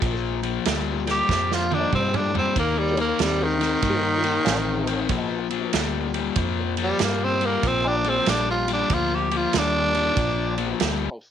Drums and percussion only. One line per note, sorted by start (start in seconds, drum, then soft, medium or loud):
0.02 kick loud
0.02 ride medium
0.43 ride medium
0.65 snare loud
0.65 ride medium
1.07 snare soft
1.07 ride medium
1.29 kick loud
1.29 snare medium
1.52 snare medium
1.72 high tom medium
1.93 kick medium
1.93 mid tom medium
2.14 mid tom medium
2.35 floor tom medium
2.56 kick loud
2.56 ride medium
2.97 ride medium
3.19 snare loud
3.19 ride medium
3.61 snare soft
3.61 ride medium
3.82 kick loud
3.82 ride medium
4.24 ride medium
4.46 snare loud
4.46 ride medium
4.87 ride medium
5.09 kick loud
5.09 ride medium
5.50 ride medium
5.73 snare loud
5.73 ride medium
6.14 ride medium
6.36 kick loud
6.36 ride medium
6.77 ride medium
6.99 snare loud
6.99 ride medium
7.41 ride medium
7.63 kick loud
7.63 ride medium
8.04 ride medium
8.26 snare loud
8.26 ride medium
8.68 ride medium
8.90 kick loud
8.90 ride medium
9.31 ride medium
9.53 snare loud
9.53 ride medium
9.94 ride medium
10.17 kick loud
10.17 ride medium
10.58 ride medium
10.80 snare loud
10.80 ride medium